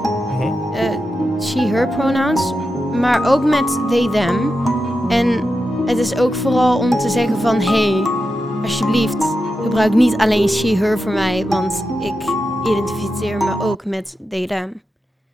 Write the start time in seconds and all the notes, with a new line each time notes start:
0.03 G#2 F3 C4 G#5
0.43 D#3
0.81 F3
1.20 D#4
1.58 G#5
1.78 F5
1.96 C4 C5
2.35 F#2 C#3 A#3 A#5
2.74 C#3
3.13 A#3 D#6
3.51 C#4 C#6
4.27 A#3 C6
4.65 B2 F#3 D#4 B5
5.03 F#3
5.41 B3
5.78 D#4
6.54 B3
6.91 C#3 G#3 F4 G#5
7.28 G#3
7.67 C#4 D#6
8.05 F4 C#6
8.82 C#4 C6
9.19 D#2 A#2 D#3 G3 A#5
9.58 A#3
9.97 D#4
10.36 G4
11.13 D#4
11.51 F2 C3 F3 G#3 G#5
11.89 C4
12.27 F4 C#6
12.65 G#4 C6
13.41 F4 A#5